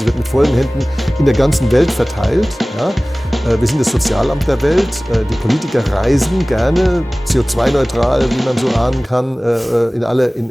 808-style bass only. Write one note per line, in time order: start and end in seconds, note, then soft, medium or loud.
0.08 0.34 C2 loud
0.36 0.79 C2 medium
0.80 1.33 C2 loud
1.35 1.51 G1 medium
1.53 2.23 C2 loud
2.24 2.41 C2 medium
2.43 2.52 G1 medium
2.97 3.23 C2 loud
3.25 3.68 C2 loud
3.96 4.40 G1 loud
4.41 5.12 A#1 loud
5.14 5.30 A#1 medium
5.32 5.41 F1 loud
5.86 6.13 A#1 loud
6.14 6.57 A#1 medium
6.59 7.11 A#1 loud
7.13 7.29 F1 medium
7.30 8.01 A#1 loud
8.03 8.19 A#1 medium
8.21 8.30 F1 medium
8.76 9.02 A#1 loud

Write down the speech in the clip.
Es wird mit vollen Händen in der ganzen Welt verteilt. Ja? Äh, wir sind das Sozialamt der Welt. Äh, die Politiker reisen gerne CO2-neutral, wie man so ahnen kann, äh, in alle in,